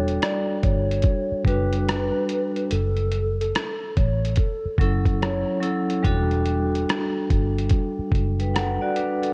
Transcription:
Already playing: fingered electric bass E1, vibraphone G3 D4 F#4 A4, soft synth lead C#5
0.08 closed hi-hat
0.22 soft synth lead D5, cross-stick, closed hi-hat
0.63 fingered electric bass G1, soft synth lead C#5, kick, closed hi-hat
0.91 closed hi-hat
1.02 kick, closed hi-hat
1.32 muted fingered electric bass stroke
1.45 fingered electric bass F#1, vibraphone G3 D4 F#4, soft synth lead B4, kick, closed hi-hat
1.49 vibraphone B4
1.73 closed hi-hat
1.89 cross-stick, closed hi-hat
2.29 closed hi-hat
2.56 closed hi-hat
2.71 fingered electric bass F#1, soft synth lead A4, closed hi-hat
2.97 closed hi-hat
3.12 closed hi-hat
3.40 soft synth lead A4, closed hi-hat
3.55 cross-stick, closed hi-hat
3.97 fingered electric bass A1, soft synth lead C#5, kick, closed hi-hat
4.25 closed hi-hat
4.36 soft synth lead A4, kick, closed hi-hat
4.66 muted fingered electric bass stroke
4.78 fingered electric bass F#1, vibraphone F#3 C#4 E4, soft synth lead A4, kick, closed hi-hat
4.83 vibraphone A4
5.06 kick, closed hi-hat
5.22 soft synth lead C#5, cross-stick, closed hi-hat
5.60 vibraphone F#3 C#4 E4 A4, closed hi-hat
5.90 closed hi-hat
6.03 fingered electric bass E1, vibraphone G3 D4 F#4 A4, kick, closed hi-hat
6.31 closed hi-hat
6.46 closed hi-hat
6.75 closed hi-hat
6.89 cross-stick, closed hi-hat
7.30 fingered electric bass G1, kick, closed hi-hat
7.58 closed hi-hat
7.70 kick, closed hi-hat
7.99 muted fingered electric bass stroke
8.12 fingered electric bass F#1, kick, closed hi-hat
8.39 vibraphone B4 G5, closed hi-hat
8.54 vibraphone A4 F#5, cross-stick, closed hi-hat
8.81 vibraphone F#4 D5
8.96 vibraphone D4 B4, closed hi-hat
9.23 vibraphone A4, closed hi-hat

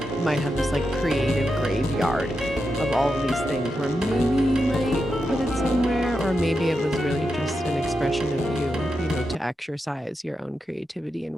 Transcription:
Already playing: upright bass A#1
0.01 high bongo, high conga, high timbale, long guiro
0.10 grand piano G#3 C4 C#4 F4
0.19 high conga
0.37 high bongo, high conga, high timbale, low timbale, short guiro
0.46 grand piano G#3 C4 C#4 F4
0.55 upright bass F#1, alto saxophone C5, high conga, short guiro
0.74 alto saxophone A#4, high bongo, high conga, high timbale, long guiro
0.83 grand piano G#3 A#3 C#4 F#4
0.93 alto saxophone C5, high conga, high timbale
1.10 upright bass G#1, alto saxophone C#5, high bongo, low bongo, high conga, high timbale, low timbale, short guiro
1.20 grand piano G#3 A#3 C#4 D#4
1.28 high conga, short guiro
1.47 alto saxophone D#5, high bongo, high conga, high timbale, long guiro
1.56 grand piano A#3 C4 D#4 F4
1.65 high conga, high timbale
1.83 high bongo, high conga, low timbale, short guiro
1.93 grand piano A#3 C4 D#4 G#4
2.01 upright bass F1, high bongo, high conga, high timbale, short guiro
2.20 high bongo, high conga, high timbale, long guiro
2.29 grand piano A3 C4 D#4 F4
2.37 upright bass A1, alto saxophone C#5, high bongo, high conga, high timbale
2.56 upright bass A#1, alto saxophone C5, high bongo, low bongo, high conga, low timbale, short guiro
2.66 grand piano A3 C4 D#4 F4
2.75 alto saxophone C#5, high bongo, high timbale, short guiro
2.92 alto saxophone D#5, high bongo, high conga, high timbale, long guiro
3.02 grand piano G#3 C4 C#4 F4
3.11 high conga
3.29 alto saxophone F5, high bongo, high conga, high timbale, low timbale, short guiro
3.39 grand piano G#3 C4 C#4 F4
3.47 upright bass F#1, high conga, short guiro
3.65 high bongo, high conga, high timbale, long guiro
3.75 grand piano G#3 A#3 C#4 F#4
3.83 high conga, high timbale
4.01 upright bass G#1, high bongo, low bongo, high conga, high timbale, low timbale, short guiro
4.11 grand piano G#3 A#3 C#4 F#4
4.19 high conga, short guiro
4.38 high bongo, high conga, high timbale, long guiro
4.47 grand piano A#3 C4 D#4 F4
4.56 alto saxophone C#5, high conga, high timbale
4.74 alto saxophone C5, high bongo, high conga, low timbale, short guiro
4.83 grand piano A#3 C4 D#4 G#4, high bongo
4.92 upright bass F1, alto saxophone A#4, high conga, high timbale, short guiro
5.10 alto saxophone A4, high bongo, high conga, high timbale, long guiro
5.20 grand piano A3 C4 D#4 F4, low bongo
5.28 high conga, low timbale
5.46 upright bass A#1, alto saxophone C4, low bongo, high conga, low timbale, short guiro
5.56 grand piano A3 C4 D#4 F4, low bongo
5.64 high conga, low timbale, short guiro
5.71 low bongo
5.80 grand piano G#3 C4 C#4, alto saxophone E4, high bongo, high conga, high timbale, long guiro
5.84 grand piano F4, alto saxophone F4
6.01 alto saxophone G#4, high conga, high timbale
6.14 alto saxophone G4
6.19 alto saxophone G#4, high bongo, high conga, high timbale, low timbale, short guiro
6.37 upright bass F2, grand piano G#3 C4 C#4 F4, high conga, short guiro
6.48 grand piano G#3 C4 C#4 F4
6.56 alto saxophone A#4, high bongo, high conga, high timbale, long guiro
6.74 high conga
6.78 alto saxophone G#4
6.92 upright bass F2, high bongo, low bongo, high conga, high timbale, low timbale, short guiro
6.97 alto saxophone F#4
7.10 alto saxophone F4, high conga, short guiro
7.19 grand piano G#3 C4 C#4 F4
7.28 high bongo, high conga, high timbale, long guiro
7.33 alto saxophone D#4
7.38 grand piano G#3 B3 D#4 G4
7.47 high bongo, high conga, high timbale
7.52 alto saxophone F4
7.65 high bongo, high conga, low timbale, short guiro
7.82 upright bass A#1, grand piano G#3 B3 D#4 G4, high conga, high timbale, short guiro
8.01 grand piano G#3 C4 D4 F4, high bongo, high conga, long guiro
8.20 upright bass D2, high bongo, high conga, high timbale
8.38 upright bass D#2, high bongo, low bongo, high conga, low timbale, short guiro
8.43 alto saxophone A#3
8.56 high bongo, high timbale, short guiro
8.74 grand piano F#3 A#3 C#4 F4, high bongo, high conga, high timbale, long guiro
8.78 alto saxophone D#4
8.92 high conga, high timbale
8.98 alto saxophone F#4
9.10 high bongo, high conga, high timbale, low timbale, short guiro
9.16 alto saxophone F#4
9.28 upright bass A#1, grand piano F#3 A#3 C#4 F4, high conga, short guiro

